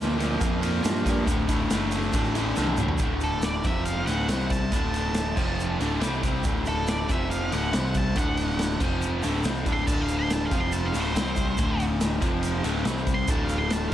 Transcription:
Already playing: picked electric bass D2, overdriven electric guitar A#2 F3 A#3
0.17 overdriven electric guitar A#2 F3 A#3, ride
0.21 shaker
0.39 picked electric bass F2, overdriven electric guitar A#2 F3 A#3, kick, ride, shaker
0.60 overdriven electric guitar A#2 F3 A#3, ride, shaker
0.82 picked electric bass G2, overdriven electric guitar A#2 F3 A#3, ride, shaker
0.86 snare
0.96 shaker
1.04 picked electric bass G2, overdriven electric guitar A#2 F3 A#3, kick, snare, ride, shaker
1.26 picked electric bass D1, overdriven electric guitar D2 A2 D3, kick, ride, shaker
1.48 overdriven electric guitar D2 A2 D3, kick, ride, shaker
1.70 picked electric bass F#1, overdriven electric guitar D2 A2 D3, snare, ride, shaker
1.91 overdriven electric guitar D2 A2 D3, ride, shaker
2.02 shaker
2.13 picked electric bass A1, overdriven electric guitar D2 A2 D3, kick, ride, shaker
2.24 shaker
2.35 overdriven electric guitar D2 A2 D3, ride, shaker
2.56 picked electric bass C2, overdriven electric guitar D2 A2 D3, snare, shaker
2.67 high tom
2.77 overdriven electric guitar D2 A2 D3, mid tom, shaker
2.88 floor tom
2.98 picked electric bass D1, overdriven electric guitar D2 A2 D3, kick, ride, shaker
3.21 lead electric guitar A4, ride, shaker
3.42 lead electric guitar D5, snare, ride, shaker
3.64 picked electric bass F1, overdriven electric guitar F2 C3 F3, lead electric guitar E5, kick, ride, shaker
3.85 lead electric guitar F5, ride, shaker
4.06 picked electric bass D1, overdriven electric guitar D2 A2 D3, lead electric guitar F#5, ride, shaker
4.29 picked electric bass C2, overdriven electric guitar C3 G3 C4, snare, ride, shaker
4.40 shaker
4.50 lead electric guitar A5, kick, ride, shaker
4.72 picked electric bass D1, overdriven electric guitar D2 A2 D3, lead electric guitar A5, kick, ride, shaker
4.94 ride, shaker
5.14 snare, ride, shaker
5.36 picked electric bass F1, overdriven electric guitar F2 C3 F3, kick, crash, shaker
5.60 shaker
5.79 picked electric bass D1, overdriven electric guitar D2 A2 D3, ride, shaker
6.00 picked electric bass C2, overdriven electric guitar C3 G3 C4, snare, ride, shaker
6.23 kick, ride, shaker
6.44 picked electric bass D1, overdriven electric guitar D2 A2 D3, kick, ride, shaker
6.65 lead electric guitar A4, ride, shaker
6.87 lead electric guitar D5, snare, ride, shaker
7.08 picked electric bass F1, overdriven electric guitar F2 C3 F3, lead electric guitar E5, kick, ride, shaker
7.30 lead electric guitar F5, ride, shaker
7.51 picked electric bass D1, overdriven electric guitar D2 A2 D3, lead electric guitar F#5, ride, shaker
7.72 picked electric bass C2, overdriven electric guitar C3 G3 C4, snare, ride, shaker
7.86 shaker
7.94 lead electric guitar A5, kick, ride, shaker
8.16 picked electric bass D1, overdriven electric guitar D2 A2 D3, lead electric guitar F#5, kick, ride, shaker
8.37 ride, shaker
8.51 shaker
8.59 snare, ride, shaker
8.80 picked electric bass F1, overdriven electric guitar F2 C3 F3, kick, crash, shaker
9.02 shaker
9.23 picked electric bass D1, overdriven electric guitar D2 A2 D3, ride, shaker
9.43 picked electric bass C2, overdriven electric guitar C3 G3 C4, snare, ride, shaker
9.55 shaker
9.65 picked electric bass D1, overdriven electric guitar D2 A2 D3, kick, ride, shaker
9.73 lead electric guitar C6
9.78 shaker
9.86 picked electric bass D1, overdriven electric guitar D2 A2 D3, lead electric guitar A5, kick, crash, shaker
10.01 lead electric guitar F5
10.08 ride, shaker
10.19 lead electric guitar C6
10.30 lead electric guitar A5, snare, ride, shaker
10.45 lead electric guitar F5
10.50 picked electric bass F1, overdriven electric guitar F2 C3 F3, kick, ride, shaker
10.60 lead electric guitar C6
10.72 lead electric guitar A5, ride, shaker
10.86 lead electric guitar F5
10.94 picked electric bass D1, overdriven electric guitar D2 A2 D3, ride, shaker
11.00 lead electric guitar C5
11.15 picked electric bass C2, overdriven electric guitar C3 G3 C4, snare, ride, shaker
11.36 kick, ride, shaker
11.57 picked electric bass D1, overdriven electric guitar D2 A2 D3, kick, ride, shaker
11.80 ride, shaker
12.01 snare, ride, shaker
12.21 picked electric bass F1, overdriven electric guitar F2 C3 F3, kick, ride, shaker
12.43 ride, shaker
12.63 picked electric bass D1, overdriven electric guitar D2 A2 D3, ride, shaker
12.85 picked electric bass C2, overdriven electric guitar C3 G3 C4, snare, ride, shaker
12.98 shaker
13.07 kick, ride, shaker
13.14 lead electric guitar C6
13.27 picked electric bass D1, overdriven electric guitar D2 A2 D3, lead electric guitar A5, kick, ride, shaker
13.45 lead electric guitar F5
13.49 ride, shaker
13.58 lead electric guitar C6
13.70 lead electric guitar A5, snare, ride, shaker
13.88 lead electric guitar F5

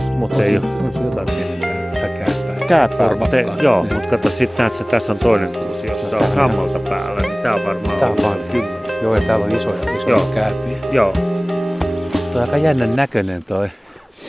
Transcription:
Already playing: upright bass C2, tonewheel organ E4 G4 A#4 C5, tine electric piano G4 A#4, electric slide guitar E5
0.00 tine electric piano G5
0.29 upright bass C2, tine electric piano G4 A#4 E5, snare
0.48 snare
0.63 tine electric piano G4 A#4 G5, high tom
0.80 mid tom
0.95 tonewheel organ A3, tine electric piano G4 A#4 E5, mid tom
1.03 tonewheel organ B3 C4
1.07 tonewheel organ D4 E4
1.12 tonewheel organ F4 G4, floor tom
1.18 tonewheel organ A4 B4
1.24 tine electric piano G4 G#4 D#5, tonewheel organ C5 D5, kick, crash
1.28 upright bass F2, tonewheel organ D#4 G#4 C5 G5
1.60 tine electric piano G4 G#4 A#4, electric slide guitar F5, ride
1.92 tine electric piano G4 G#4 D#5, electric slide guitar D#5, kick, ride
2.25 upright bass C2, tine electric piano G4 G#4 C5, electric slide guitar F5, snare, ride
2.57 tine electric piano G4 G#4 D#5, ride
2.61 electric slide guitar D#5
2.91 tine electric piano G4 G#4 D#5, ride
3.24 upright bass F3, tine electric piano G4 G#4 D#5, kick, ride
3.56 tine electric piano G4 G#4 D#5, electric slide guitar C5, ride
3.90 upright bass F2, tine electric piano G4 G#4 D#5, electric slide guitar G#4, kick, ride
4.22 upright bass F2, tine electric piano G4 G#4 D#5, snare, ride
4.56 electric slide guitar F4, tine electric piano G4 G#4 D#5, ride
4.88 tine electric piano G4 G#4 D#5, snare, ride
5.21 upright bass F2, tonewheel organ D#4 G4 G#4 C5, tine electric piano G4 G#4 F5, kick, ride
5.54 tine electric piano G4 G#4 D#5, ride
5.87 tine electric piano G4 G#4 D#5, kick, ride
6.20 upright bass C2, tine electric piano G4 G#4 D#5, snare, ride
6.52 tine electric piano G4 G#4 D#5, ride
6.85 tine electric piano G4 G#4 F5, ride
7.17 upright bass F3, tine electric piano G4 G#4 D#5, kick, ride
7.24 electric slide guitar D#5
7.50 tine electric piano G4 G#4 D#5, ride
7.57 electric slide guitar C5
7.84 upright bass F2, tine electric piano G4 G#4 D#5, kick, snare, ride
7.90 electric slide guitar D#5
8.17 upright bass F2, tine electric piano G4 G#4 D#5, snare, ride
8.23 electric slide guitar C5
8.49 tine electric piano G4 G#4 D#5, ride
8.55 electric slide guitar D#5
8.83 tine electric piano G4 G#4 D#5, snare, ride
8.89 electric slide guitar C5
9.15 upright bass F2, tonewheel organ C4 D#4 G4 G#4, tine electric piano G4 G#4 D#5, kick, ride
9.21 electric slide guitar D#5
9.50 tine electric piano G4 G#4 D#5, electric slide guitar C5, ride
9.82 tine electric piano G4 G#4 D#5, kick, ride
9.87 electric slide guitar C5
10.15 upright bass C2, tine electric piano G4 G#4 D#5, snare, ride
10.49 tine electric piano G4 G#4 D#5, ride
10.83 tine electric piano G4 G#4 D#5, ride
11.15 upright bass F3, tine electric piano G4 G#4 D#5, kick, ride
11.49 tine electric piano G4 G#4 D#5, ride
11.80 upright bass F2, tine electric piano G4 G#4 D#5, kick, ride
12.13 upright bass F2, tine electric piano G4 G#4 D#5, snare, ride
12.45 tine electric piano G4 G#4 D#5, ride
12.78 tine electric piano G4 G#4 D#5, ride

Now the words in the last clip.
Mut on, ei si- on se jotain pienempää tai kääpää. Ja kääpää, mutta ei, joo, niin. mutta kato sitten näet, että tässä on toinen kuusi, jossa no, on sammalta ihan... päällä, niin tämä on varmaan tää on ollut vanhin. jo kymmen. Joo, ja täällä on isoja, isoja joo. kääpiä. Joo. Tuo on aika jännän näköinen toi,